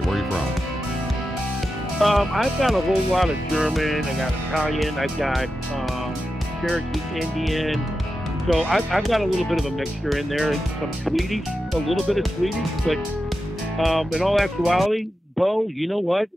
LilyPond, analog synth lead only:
\new Staff \with { instrumentName = "Analog synth lead" } { \time 4/4 \key e \major \tempo 4 = 113 c''8 c''4 e''4 g''8 fis''8 e''8~ | e''2. r4 | r1 | r1 |
r8 e'16 gis'8 a'8. a'8 r4. | r4. fis''8 e''16 fis''16 cis''16 b'16 a'8 gis'8~ | gis'2~ gis'8 r8 cis''16 b'16 a'16 cis''16 | }